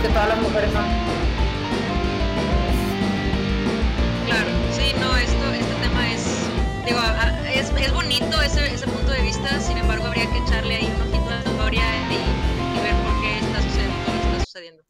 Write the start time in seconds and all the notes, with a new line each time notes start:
0.10 D1 D2 A2 D3 A4 A5, kick, crash
0.26 crash
0.41 D1 D2 A2 D3, snare, crash
0.58 D1 D2 A2 D3, crash
0.66 kick
0.74 D1 D2 A2 D3 F4 F5, kick, crash
0.90 kick, crash
1.06 F1 D2 A2 D3, snare, crash
1.22 D2 A2 D3, kick, crash
1.38 G1 G2 D3 G3 A4 A5, kick, crash
1.54 crash
1.64 A#4 A#5
1.71 G1 G2 D3 G3, snare, crash
1.87 G1 G2 D3 G3 F4 F5, crash
1.96 kick
2.04 G1 G2 D3 G3, kick, crash
2.20 E4 E5, kick, crash
2.36 D2 G2 D3 G3, snare, crash
2.50 G2 D3 G3 F4 F5, kick, crash
2.68 G1 G2 D3 G3, kick, crash
2.85 crash
2.92 G4 G5
3.00 G1 G2 D3 G3, snare, crash
3.16 G1 G2 D3 G3 G4 G5, crash
3.25 kick
3.32 G1 G2 D3 G3 A#4 A#5, kick, crash
3.49 kick, crash
3.66 A1 G2 D3 G3, snare, crash
3.82 G2 D3 G3, kick, crash
3.98 A#1 A#2 F3 A#3 D4 D5, kick, crash
4.15 crash
4.24 C4 C5
4.30 A#1 A#2 F3 A#3, snare, crash
4.46 A#1 A#2 F3 A#3 D4 D5, crash
4.55 kick
4.63 A#1 A#2 F3 A#3, kick, crash
4.80 D4 D5, kick, crash
4.94 F2 A#2 F3 A#3, snare, crash
5.12 A#2 F3 A#3 C4 C5, kick, crash
5.27 A#1 A#2 F3 A#3 D4 D5, kick, crash
5.45 crash
5.60 A#1 A#2 F3 A#3, snare, crash
5.76 A#1 A#2 F3 A#3, crash
5.85 kick
5.93 A#1 A#2 F3 A#3, kick, snare
6.10 snare
6.25 F2 A#2 F3 A#3, snare
6.42 A#2 F3 A#3, snare
6.57 G1 G4 G5, kick, open hi-hat
6.75 G1
6.84 F4 F5
6.89 G1, snare, open hi-hat
7.06 D1 E4 E5, kick
7.22 G1, kick, open hi-hat
7.38 G1 D4 D5
7.55 G1 D4 D5, snare, open hi-hat
7.71 D1, kick
7.87 G1 B3 B4, kick, open hi-hat
8.05 G1
8.20 G1 E4 E5, snare, open hi-hat
8.36 D1, kick
8.53 G1 D4 D5, kick, open hi-hat
8.69 G1 B3 B4
8.85 G1 B3 B4, snare, open hi-hat
9.02 D1, kick
9.18 C2 A4 A5, kick, open hi-hat
9.33 C2
9.43 G4 G5
9.51 C2, snare, open hi-hat
9.66 G1 F4 F5, kick
9.82 C2, kick, open hi-hat
10.00 C2 E4 E5
10.14 C2 E4 E5, snare, open hi-hat
10.32 G1, kick
10.47 C2 C4 C5, kick, open hi-hat
10.64 C2
10.80 C2 G4 G5, snare, open hi-hat
10.96 G1, kick
11.13 C2 E4 E5, kick, open hi-hat
11.29 C2 C4 C5
11.45 C2 C4 C5, snare, open hi-hat
11.61 G1, kick
11.76 F1 F2 C3 F3 C5 C6, kick, crash
11.94 F1
12.03 A#4 A#5
12.08 F1 F2 C3 F3, snare, open hi-hat
12.19 G5
12.24 C2 F2 C3 F3 A4 A5, kick
12.40 F1 F2 C3 F3, kick, open hi-hat
12.58 F1 F2 C3 F3 F4 F5
12.74 F1 F2 C3 F3 F4 F5, snare, open hi-hat
12.91 C2 F2 C3 F3, kick
13.07 F1 F2 C3 F3 C5 C6, kick, open hi-hat
13.25 F1
13.33 A4 A5
13.40 F1 F2 C3 F3, snare, open hi-hat
13.57 C2 F2 C3 F3 G4 G5, kick
13.73 F1 F2 C3 F3, kick, open hi-hat
13.89 F1 F2 C3 F3 F4 F5
14.06 F1 F2 C3 F3 F4 F5, snare, open hi-hat
14.23 C2 F2 C3 F3, kick
14.39 G1 G2 D3 G3 G4 G5, kick, open hi-hat